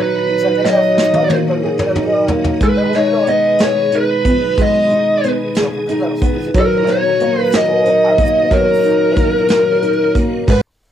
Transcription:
Already playing: A#2 D#3 F#3 D#4 F#4
0.00 D#4 B4
0.64 F#3 D#5, snare
0.97 D#4, snare
1.14 high tom
1.30 A#3, high tom
1.63 G#4
1.79 A#4, mid tom
1.95 D#4, mid tom
2.28 A#3, floor tom
2.44 floor tom
2.60 B2 G#3 G#4 B4, kick, closed hi-hat
2.93 D#4 C#5, snare, closed hi-hat
3.26 B3 D#5, closed hi-hat
3.58 G#4, snare, closed hi-hat
3.63 C#5
3.92 D#4 B4, closed hi-hat
4.25 B3, kick, closed hi-hat
4.58 G#3, kick, closed hi-hat
4.62 D#5
4.90 D#4, closed hi-hat
5.23 B3, closed hi-hat
5.55 G#4, snare, closed hi-hat
5.89 D#4, closed hi-hat
6.22 B3, kick, closed hi-hat
6.54 A#2 D#3 F#3 D#4 F#4, kick, closed hi-hat
6.59 A#4
6.87 D#4 C#5, snare, closed hi-hat
7.20 A#3, closed hi-hat
7.40 B4
7.52 A#4, snare, closed hi-hat
7.56 D#5
7.85 D#4, closed hi-hat
8.18 A#3, kick, closed hi-hat
8.51 F#3 C#4 A#4, kick, closed hi-hat
8.83 D#4, closed hi-hat
9.16 A#3, kick, closed hi-hat
9.48 A#4, snare, closed hi-hat
9.82 D#4, closed hi-hat
10.15 A#3, kick, closed hi-hat
10.47 G#1 G#2 B2 D#3 F#3 D#4 F#4 B4, kick, crash

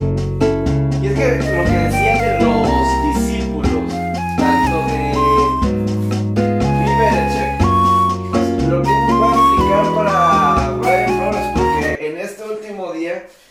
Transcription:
Already playing: F#1 F#3 C#4 E4 A4
0.16 snare
0.40 C#4 E4 A4, kick, cross-stick, snare
0.65 C#2 C#3, kick, snare
0.91 snare
1.15 C#4 E4 A4, snare
1.40 D#5, kick, cross-stick, snare
1.65 G1 G2 F3 A#3 D4, kick, snare
1.69 F5
1.90 G5, snare
2.14 cross-stick, snare
2.19 F5
2.39 G3 A#3 E4, kick, snare
2.64 C2 C3 A#5, kick, cross-stick, snare
2.88 snare
3.13 G3 A#3 E4, snare
3.39 kick, snare
3.63 F2 F3 C4 D#4 G#4, kick, cross-stick, snare
3.88 F5, snare
4.13 snare
4.18 G#5
4.38 C4 D#4 G#4 A#5, kick, cross-stick, snare
4.62 C2 C3, kick, snare
4.67 G#5
4.87 snare
5.12 C4 D#4 G#4 C6, snare
5.37 kick, cross-stick, snare
5.62 G#2 F#3 B3 D#4, kick, snare
5.86 snare
6.11 cross-stick, snare
6.36 G#3 B3 F4 F5, kick, snare
6.60 C#2 C#3 G#5, kick, cross-stick, snare
6.86 A#5, snare
7.10 G#3 B3 F4, snare
7.14 G#5
7.34 kick, snare
7.59 F#2 F#3 A#3 C#4 F4, kick, cross-stick, snare
7.64 C#6
7.84 snare
8.08 snare
8.33 A#3 C#4 F4, kick, cross-stick, snare
8.58 C#2 C#3, kick, snare
8.83 A#5, snare
9.08 A#3 C#4 F4 C6, snare
9.32 C#6, kick, cross-stick, snare
9.57 E2 E3 G#3 D4 F#4, kick, snare
9.61 B5
9.83 snare
10.07 D6, cross-stick, snare
10.31 G#3 D4 F#4, kick, snare
10.56 B1 B2, kick, cross-stick, snare
10.82 F#5, snare
11.06 G#3 D4 F#4 G#5, snare
11.31 G#5, kick, snare
11.53 D#2 D#3 D#4 A#4 C#5, kick, cross-stick, snare
11.57 A#3 C#4 F#4 F#5 A#5
11.80 D#5, snare

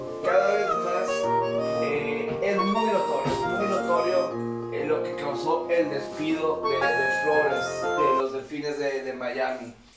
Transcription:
Already playing: F2 F3 G#3 D4 G#4
0.07 D3
0.23 D#3 G4 F5
0.57 G4
0.71 A#3 D#5
0.94 D#5
1.07 G4 C#5
1.23 A#2 G4 A#4
1.42 C#5
1.58 C#4 D#5
1.75 A#3 G4
2.08 C#4
2.27 D#3 G4
2.58 F4 C#6
2.67 G4
2.75 A#3 A#5
3.08 G4
3.25 A#2 G4 A#5
3.43 F5
3.60 C#4 D#5
3.77 A#3 G4 F5
3.95 D#5
4.12 C#4
4.30 A#2 G#4
4.62 G#4
4.79 F3
5.13 G#4
5.31 F2 G#4
5.64 G#3
5.81 G#2
6.11 G2
6.29 F2 D#4
6.63 A4 C#6
6.81 F3 C#5 F5 G#5
7.14 D#4
7.31 C3 A4 G#5
7.49 F5
7.66 A3 D#5
7.83 F3 A4 F5
7.98 C5
8.14 A3

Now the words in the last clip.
cada vez más, eh, es muy notorio, es muy notorio eh, lo que causó el despido de, Flores, de los delfines de, Miami.